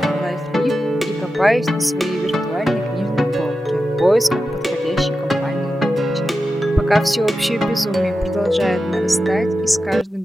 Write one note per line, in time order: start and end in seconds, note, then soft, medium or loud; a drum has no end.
0.00 3.37 D3 medium
0.00 0.50 E3 medium
0.00 2.64 E3 medium
0.00 0.68 A3 medium
0.00 0.50 A3 medium
0.00 0.10 C#4 medium
0.00 2.64 D4 medium
0.00 0.50 D4 medium
0.00 0.69 A4 medium
0.00 2.64 A4 medium
0.00 0.50 A4 loud
0.00 0.19 D5 medium
0.54 0.66 E3 medium
0.54 0.66 A3 medium
0.54 0.67 D4 medium
0.54 0.67 A4 medium
0.54 0.82 B4 medium
0.69 1.99 A3 medium
0.69 2.01 D4 medium
0.69 2.01 A4 medium
1.01 1.30 A4 medium
1.01 snare loud
1.35 1.83 A4 medium
1.67 1.83 E3 medium
1.67 1.83 A3 medium
1.67 1.83 D4 medium
1.67 1.83 A4 medium
2.01 2.74 A3 medium
2.01 2.33 D4 medium
2.01 2.75 A4 medium
2.01 snare medium
2.33 2.49 E3 medium
2.33 2.49 A3 medium
2.33 3.32 D4 medium
2.33 2.49 D4 medium
2.33 2.49 A4 medium
2.66 5.30 B2 medium
2.66 3.13 D3 medium
2.66 5.28 D3 medium
2.66 3.14 B3 medium
2.66 3.14 C#4 medium
2.66 3.14 F#4 loud
2.66 5.28 B4 medium
2.66 7.90 C#5 medium
2.66 2.82 D5 medium
3.18 3.30 D3 medium
3.18 3.30 B3 medium
3.18 3.30 C#4 medium
3.18 3.30 F#4 medium
3.18 3.46 B4 medium
3.32 4.63 D4 medium
3.32 4.64 F#4 medium
3.32 4.65 C#5 medium
3.66 3.94 A4 medium
3.98 4.47 A4 medium
4.31 4.47 D3 medium
4.31 4.47 B3 medium
4.31 4.47 C#4 medium
4.31 4.47 F#4 medium
4.64 5.38 D4 medium
4.64 4.96 F#4 medium
4.64 4.80 B4 medium
4.64 8.15 C#5 medium
4.64 snare loud
4.97 5.13 D3 medium
4.97 5.13 B3 medium
4.97 5.13 C#4 medium
4.97 5.38 F#4 medium
4.97 5.13 F#4 medium
4.97 5.13 C#5 medium
5.30 7.94 C#3 medium
5.30 5.77 E3 medium
5.30 7.91 E3 medium
5.30 5.77 G#3 medium
5.30 5.77 C#4 medium
5.30 7.91 G#4 medium
5.30 5.77 G#4 loud
5.30 5.46 C#5 medium
5.81 5.94 E3 medium
5.81 5.94 G#3 medium
5.81 5.94 C#4 medium
5.81 5.94 G#4 medium
5.81 6.10 B4 medium
5.96 7.28 E3 medium
5.96 7.27 G#3 medium
5.96 7.29 C#4 medium
6.29 6.57 G#4 medium
6.29 snare loud
6.62 7.10 G#4 medium
6.95 7.11 E3 medium
6.95 7.11 G#3 medium
6.95 7.11 C#4 medium
6.95 7.11 G#4 medium
7.28 8.60 E3 medium
7.28 7.60 G#3 medium
7.28 8.61 C#4 medium
7.28 snare loud
7.61 7.77 E3 medium
7.61 7.77 G#3 medium
7.61 8.01 G#3 medium
7.61 7.77 C#4 medium
7.61 7.77 G#4 medium
7.94 10.01 F#2 medium
7.94 10.01 F#3 medium
7.94 10.01 E4 medium
7.94 10.01 A4 medium
7.94 8.10 C#5 medium
8.45 8.74 B4 medium
8.60 9.91 E3 medium
8.60 9.92 A3 medium
8.60 9.92 C#4 medium
8.93 9.21 A4 medium
9.26 9.74 A4 medium
9.92 10.01 E3 medium
9.92 10.01 A3 medium
9.92 10.01 C#4 medium
9.92 10.01 B4 medium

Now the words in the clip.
на LifeLib и копаюсь на своей виртуальной книжной полке в поисках подходящей компании на вечер. Пока всеобщее безумие продолжает нарастать и с каждым